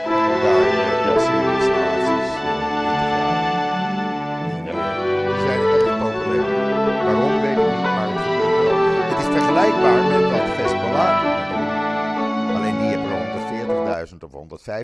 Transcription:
<<
  \new Staff \with { instrumentName = "Violin section" } { \time 4/4 \key d \mixolydian \tempo 4 = 104 a''2 a''2 | a''2.~ a''8 r8 | \key a \mixolydian g''4 b''4 a''4 e''4 | fis''4 fis''4 b''4 a''4 |
a''2 g''4 g''4 | fis''2.~ fis''8 r8 | }
  \new Staff \with { instrumentName = "Violin section" } { \time 4/4 \key d \mixolydian << { e''2 e''2 | fis''2.~ fis''8 r8 | \key a \mixolydian d''2 cis''4 e''4~ | e''4 d''4 e''4 cis''4 |
d''4 d''4 e''2 | e''4 a'8 b'8 cis''8 d''8 a'8 b'8 | } \\ { c''4 b'4 a'2 | a'2.~ a'8 r8 | b'2 cis''4 b'4 | a'4 fis'4 g'4 a'4~ |
a'2 b'4 d''4 | a'4 r2. | } >> }
  \new Staff \with { instrumentName = "Viola section" } { \time 4/4 \key d \mixolydian e'8 fis'8 g'8 a'8 e'8 g'8 fis'8 e'8 | d'2.~ d'8 r8 | \key a \mixolydian e'8 fis'8 g'8 a'8 e'8 fis'8 g'8 a'16 g'16 | fis'8 g'8 a'8 b'8 g'8 a'8 g'8 fis'16 e'16 |
d'8 e'8 fis'8 a'8 e'8 fis'8 e'8 d'8 | d'4 cis'2~ cis'8 r8 | }
  \new Staff \with { instrumentName = "Bassoon" } { \clef bass \time 4/4 \key d \mixolydian r1 | r1 | \key a \mixolydian r1 | r1 |
r1 | r2. r8 e8 | }
  \new Staff \with { instrumentName = "Cello section" } { \clef bass \time 4/4 \key d \mixolydian a,2 c2 | d4 d8 e8 fis8 g8 d8 e8 | \key a \mixolydian g,2 a,4 cis,4 | d,4 fis,4 e,2 |
fis,2 g,2 | a,2.~ a,8 r8 | }
  \new Staff \with { instrumentName = "Double bass section" } { \clef bass \time 4/4 \key d \mixolydian a,,2 c,2 | d,2.~ d,8 r8 | \key a \mixolydian g,,2 a,,4 cis,4 | d,4 fis,,4 e,,2 |
fis,,2 g,,2 | a,,2.~ a,,8 r8 | }
>>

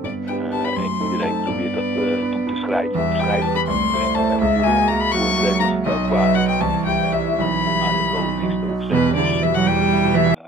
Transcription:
<<
  \new Staff \with { instrumentName = "Violin" } { \time 6/8 \key g \major \tempo 4. = 82 d''8 g''8 a''16 b''16 c'''4 a''8 | d''2~ d''8 r8 | \key e \minor e''8 g''8 a''16 b''16 c'''4 a''8 | e''8 gis''8 ais''16 b''16 cis'''4 ais''8 |
dis''8 e''8 fis''16 g''16 a''8 g''8 e''8 | b''2~ b''8 r8 | b'8 d''8 e''16 fis''16 g''4 e''8 | }
  \new Staff \with { instrumentName = "Grand piano" } { \time 6/8 \key g \major g,8 <b d' g'>8 <b d' g'>8 fis,8 <c' dis' a'>8 <c' dis' a'>8 | g,8 <b d' b'>8 <b d' b'>8 <b d' b'>8 <b d' b'>8 <b d' b'>8 | \key e \minor e,8 <b g' b'>8 <b g' b'>8 c,8 <a e' c''>8 <a e' c''>8 | cis,8 <ais fis' e''>8 <ais fis' e''>8 <ais fis' e''>8 <ais fis' e''>8 <ais fis' e''>8 |
b,,8 <b fis' dis''>8 <b fis' dis''>8 c,8 <g e' e''>8 <g e' e''>8 | b,,8 <g e' e''>8 <g e' e''>8 b,,8 <fis fis' dis''>8 <fis fis' dis''>8 | e,16 g16 e'16 b,16 g16 b,16 e,16 g16 e'16 b,16 g16 b,16 | }
  \new Staff \with { instrumentName = "Cello" } { \clef bass \time 6/8 \key g \major b4. a4. | b2. | \key e \minor g4. a4. | gis4. fis4. |
fis4. e4. | e4. dis8 e8 fis8 | b,8 d8 e16 fis16 g4 e8 | }
>>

